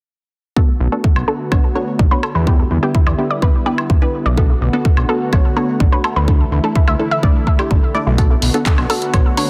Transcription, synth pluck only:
0.56 B3 D4 F#4 A4
0.92 B3 D4 F#4 A4
1.28 B3 D4 F#4 A4
1.52 B3 D4 F#4 C#5
1.75 B3 D4 F#4 C#5
2.11 B3 D4 F#4 C#5
2.47 B3 D4 E4 G4
2.83 B3 D4 E4 G4
3.19 B3 D4 E4 G4
3.42 B3 D4 E4 B4
3.66 B3 D4 E4 B4
4.02 B3 D4 E4 B4
4.38 B3 D4 F#4 A4
4.73 B3 D4 F#4 A4
5.09 B3 D4 F#4 A4
5.33 B3 D4 F#4 C#5
5.57 B3 D4 F#4 C#5
5.92 B3 D4 F#4 C#5
6.28 A3 D4 E4 A4
6.64 A3 D4 E4 A4
6.99 A3 D4 E4 A4
7.23 A3 D4 E4 D5
7.59 A3 D4 E4 G4
7.95 A3 D4 E4 D5
8.18 B3 D4 F#4 A4
8.54 B3 D4 F#4 A4
8.90 B3 D4 F#4 A4
9.14 B3 D4 F#4 C#5
9.37 B3 D4 F#4 C#5

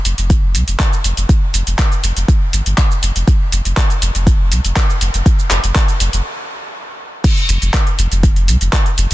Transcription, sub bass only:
0.05 F1
0.18 F1
0.55 C2
0.68 F1
1.04 F1
1.17 F1
1.54 F1
1.67 F1
2.04 F1
2.16 F1
2.53 G1
2.66 G1
3.03 F1
3.16 F1
3.52 F1
3.65 F1
4.02 F1
4.15 F1
4.51 C2
4.64 F1
5.01 F1
5.14 F1
5.51 F1
5.64 F1
6.00 F1
6.13 F1
7.49 F1
7.62 F1
7.99 F1
8.12 F1
8.48 C2
8.61 F1
8.98 F1

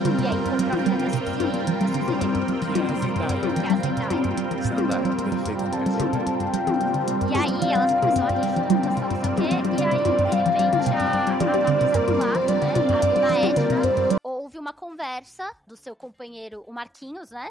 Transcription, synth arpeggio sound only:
0.05 D3
0.19 C3
0.32 G2
0.46 G2
0.59 G3
0.73 F3
0.86 G3
1.00 D3
1.13 C3
1.27 G2
1.40 G2
1.54 G3
1.67 F3
1.81 G3
1.94 D3
2.08 C3
2.21 G2
2.35 G2
2.49 G3
2.62 F3
2.75 G3
2.89 D3
3.02 C3
3.16 G2
3.29 G2
3.43 G3
3.56 F3
3.70 G3
3.84 D3
3.97 C3
4.11 G2
4.24 G2
4.37 G3
4.51 F3
4.65 A#2
4.78 A#3
4.92 G3
5.05 G3
5.19 A#3
5.32 G3
5.45 G2
5.59 G3
5.73 F3
5.86 G3
6.00 D3
6.13 C3
6.27 G2
6.40 G2
6.54 G3
6.67 F3
6.81 G3
6.94 D3
7.08 C3
7.21 G2
7.35 G2
7.48 G3
7.62 F3
7.75 G3
7.89 D3
8.02 C3
8.16 G2
8.29 G2
8.43 G3
8.56 F3
8.70 G3
8.84 D3
8.97 C3
9.11 G2
9.24 G2
9.38 G3
9.51 F3
9.65 G3
9.78 D3
9.92 C3
10.05 G2
10.19 G2
10.32 G3
10.46 F3
10.59 G3
10.73 D3
10.86 C3
11.00 G2
11.13 G2
11.27 G3
11.41 F3
11.54 G3
11.68 D3
11.81 C3
11.94 G2
12.08 G2
12.22 G3
12.35 F3
12.49 G3
12.62 D3
12.76 C3
12.89 G2
13.03 G2
13.16 G3
13.30 F3
13.43 G3
13.57 D3
13.70 C3
13.84 G2
13.97 G2
14.11 G3

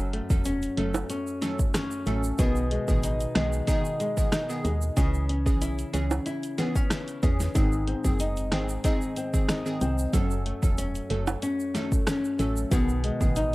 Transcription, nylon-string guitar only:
Already playing: F#2
0.13 A3
0.45 C#4
0.78 A3
1.10 C#4
1.42 A3
1.75 C#4
2.07 A3
2.39 B2
2.71 G#3
3.04 D#4
3.36 G#3
3.68 D#4
4.00 G#3
4.32 D#4
4.64 G#3
4.97 C#3
5.29 C#4
5.62 E4
5.94 C#4
6.26 E4
6.58 B3
6.75 C#4
6.91 E4
7.23 C#4
7.56 G#2
7.88 C4
8.20 D#4
8.52 C4
8.85 D#4
9.17 C4
9.49 D#4
9.81 C4
10.14 F#2
10.46 A3
10.78 C#4
11.10 A3
11.43 C#4
11.75 A3
12.07 C#4
12.40 A3
12.72 B2
13.04 G#3
13.36 D#4

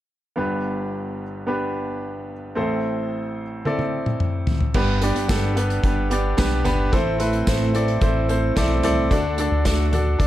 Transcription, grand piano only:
0.36 G1 G2 B3 D4 G4 B4
1.47 B3 D4 G4 B4
2.55 A1 A2 C4 E4 A4 C5
3.65 C4 E4 A4 D5
4.75 G2 B3 D4 G4 B4
5.01 B3 D4 G4 D5
5.28 B3 D4 G4 A4
5.56 B3 D4 G4 B4
5.83 B3 D4 G4 B4
6.11 B3 D4 G4 D5
6.37 B3 D4 G4 B4
6.64 B3 D4 G4 B4
6.92 A2 C4 E4 A4 C5
7.18 C4 E4 A4 B4
7.46 C4 E4 A4 C5
7.74 C4 E4 A4 D5
8.01 C4 E4 A4 C5
8.29 C4 E4 A4 C5
8.56 C4 E4 A4 D5
8.83 C4 E4 A4 D5
9.11 D3 D4 F#4 A4 D5
9.39 D4 F#4 A4 D5
9.65 D4 F#4 A4 D5
9.92 D4 F#4 A4 D5
10.18 D4 F#4 A4 D5

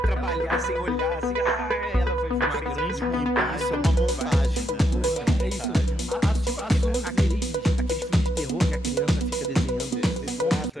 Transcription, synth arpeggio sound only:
0.04 B4
0.16 B3
0.28 B4
0.40 B4
0.52 B3
0.64 B4
0.75 B4
0.88 B3
0.99 B4
1.12 B4
1.23 B3
1.35 B4
1.47 B4
1.59 B3
1.70 B4
1.83 B4
1.94 B3
2.07 B4
2.18 B4
2.31 B3
2.42 B4
2.54 B4
2.66 B3
2.78 B4
2.90 B4
3.02 B3
3.13 B3
3.26 B3
3.37 F#3
3.50 F#3
3.61 B4
3.73 D4
3.85 B3
3.97 B4
4.09 B4
4.21 B3
4.32 B4
4.45 B4
4.56 B3
4.69 B4
4.80 B4
4.93 B3
5.04 B4
5.16 B4
5.28 B3
5.40 B4
5.52 B4
5.64 B3
5.75 B4
5.88 B4
5.99 B3
6.11 B4
6.23 B4
6.35 B3
6.47 B4
6.59 B4
6.70 B3
6.83 B4
6.94 B4
7.07 B3
7.18 B4
7.30 B4
7.42 B3
7.54 B4
7.66 B4
7.78 B3
7.90 B4
8.02 B4
8.13 B3
8.26 B4
8.37 B4
8.50 B3
8.61 B4
8.73 B4
8.85 B3
8.97 B4
9.09 B4
9.21 B3
9.32 B4
9.45 B4
9.56 B3
9.69 B4
9.80 B4
9.92 B3
10.04 B4
10.16 B4
10.28 B3
10.40 B4
10.51 B4
10.64 B3

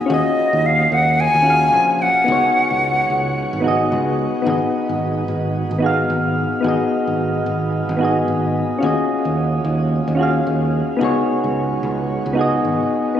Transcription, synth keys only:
Already playing: B3 D#4 F#4 G#4 D#5
0.06 C#4 F4 F#4
0.12 G#4 D#5
1.42 C#4 F4 F#4
1.48 G#4 F5
2.24 B3 D#4 F#4
2.30 G#4 C#5
3.60 B3 D#4 F#4
3.66 G#4 D#5
4.42 B3 D#4 F#4
4.48 G#4 D#5
5.78 B3 D#4 F#4
5.84 G#4 F5
6.61 B3 D#4 F#4
6.66 G#4 D#5
7.97 B3 D#4 F#4
8.03 G#4 D#5
8.78 C#4 F4 F#4
8.84 G#4 D#5
10.15 C#4 F4 F#4
10.21 G#4 F5
10.97 B3 D#4 F#4
11.02 G#4 C#5
12.33 B3 D#4 F#4
12.39 G#4 D#5
13.15 B3

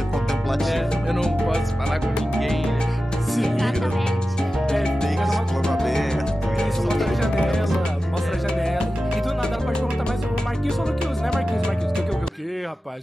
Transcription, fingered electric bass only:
Already playing: G1
0.76 A#1
1.23 F1
2.02 C2
2.50 A#1
3.28 A#2
3.75 F#2
4.54 C#2
5.01 F2
5.79 D2
6.27 G1
7.06 C2
7.53 F2
8.33 C2
8.80 A1
9.59 D2
10.07 G1
10.86 D2
11.33 F2
12.12 C2

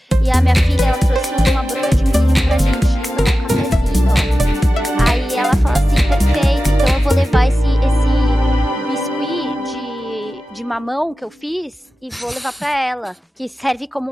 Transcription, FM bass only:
0.11 A1
0.34 E2
0.79 A1
1.38 A1
1.92 G1
2.14 D2
2.59 G1
3.19 G1
3.72 E1
3.95 B1
4.40 E1
4.99 E1
5.53 C2
5.75 G1
6.20 C2
6.65 G1
7.11 F2
7.33 A1

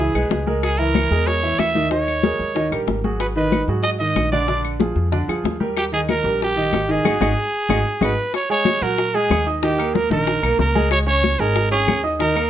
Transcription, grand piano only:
Already playing: E3
0.00 E4 E5
0.15 G#3 G#4 B4
0.46 G#3 G#4 A#4
0.79 E3 E4 E5
0.94 E3 E4 E5
1.11 G#3 G#4 A#4
1.43 E3 E4 E5
1.75 D#3 D#4 D#5
1.91 D#3 D#4 D#5
2.23 G#3 G#4 A#4
2.55 D#3 D#4 D#5
2.72 G3 G4 A#4
3.04 F#3 F#4 G#4
3.36 D#3 D#4 D#5
3.52 D#3 D#4 D#5
3.68 F#3 F#4 G#4
4.00 D#3 D#4 D#5
4.32 D3 D4 D5
4.48 D3 D4 D5
4.80 F3 F4 G#4
5.12 D3 D4 D5
5.28 F3 F4 G#4
5.60 G3 G4 A#4
5.92 D#3 D#4 D#5
6.09 D#3 D#4 D#5
6.24 G3 G4 A#4
6.56 D#3 D#4 D#5
6.88 D#3 D#4 D#5
7.05 D#4 F#4 G#4
7.21 D#4 F#4 G#4
7.69 D#4 F#4 G#4
8.01 D#4 F#4 G#4
8.49 G#3 G#4 G#5
8.82 F#3 F#4 F#5
9.14 G#3 G#4 G#5
9.46 D#4 D#5 D#6
9.62 D#3 D#4 D#5
9.78 A#3 A#4 A#5
10.10 D#3 D#4 D#5
10.43 A#3 A#4 A#5
10.75 G#3 G#4 G#5
11.06 C#4 C#5 C#6
11.40 G#3 G#4 G#5
11.71 C#4 C#5 C#6
12.03 D#4 D#5 D#6
12.19 D#3 D#4 D#5
12.36 A#3 A#4 A#5

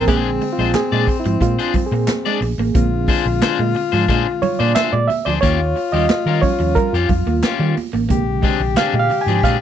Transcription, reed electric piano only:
0.07 D3 G#3 C4 G#4
0.53 F4
0.75 G#4
1.20 E4
1.42 F4
1.86 G#4
2.74 D3 G#3 C4
4.42 C#5
4.59 D5
4.75 E5
4.93 D5
5.08 E5
5.25 D5
5.41 C#5
5.92 D#5
6.42 F3 G3 C#4 C#5
6.75 A#4
6.93 F4
8.09 C3 D3 G#3
8.77 F5
8.99 F5
9.21 G#5
9.44 F5

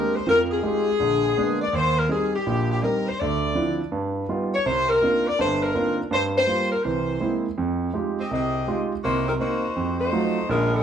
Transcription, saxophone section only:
Already playing: A#4
0.16 C5
0.29 A#4
0.52 G#4
1.62 D5
1.75 C5
1.98 A#4
2.11 G#4
2.36 G4
2.71 G4
2.81 G#4 A#4
3.07 C5
3.19 D5
4.54 C#5
4.66 C5
4.90 A#4
5.27 D5
5.40 C5
5.63 A#4
6.13 C5
6.37 C5
6.72 A#4
6.84 C5
8.20 C4 G4 G#4 D#5
8.33 C4 G4 G#4 D#5
9.04 A#3 D#4 F#4 C5
9.28 F#3 C4 D#4 A#4
9.40 A#3 D#4 F#4 C5
9.99 A3 D#4 F#4 C5
10.50 G#3 C#4 F4 A#4
10.74 G#3 C#4 F4 A#4

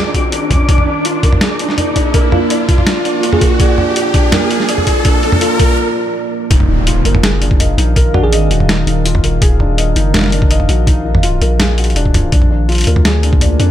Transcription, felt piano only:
Already playing: D4 D#4 F4 F#4 G#4 A#4 D#5
0.14 F#4
0.32 D4
0.51 F4
0.69 D4
0.87 D4
1.05 F4
1.23 A#4
1.41 G#4
1.59 D4
1.77 D5
1.96 D4
2.14 A#4
2.32 D4
2.50 D5
2.69 F4
2.86 D4
3.05 D4
3.23 F4
3.41 A#4
3.60 G#4
3.78 D4
3.96 D5
4.14 D4
4.32 A#4
4.50 D4
4.69 D5
4.87 F4
5.05 D4
5.23 D4
5.41 F4
5.59 A#4
6.50 D#4
6.69 D#4
6.87 F4
7.05 A#4
7.23 G#4
7.41 D4
7.59 D#5
7.78 D#4
7.96 A#4
8.14 D4
8.32 D#5
8.51 F#4
8.69 D#4
8.87 D#4
9.05 F4
9.23 A#4
9.42 G#4
9.60 D4
9.78 D#5
9.96 D#4
10.14 A#4
10.32 D4
10.50 D#5
10.69 F#4
10.87 D#4
11.05 D#4
11.23 F4
11.41 A#4
11.60 G#4
11.78 F#4
11.96 D4
12.14 F4
12.32 D4
12.51 D4
12.68 F4
12.87 A#4
13.05 G#4
13.23 D4
13.41 D5
13.60 D4

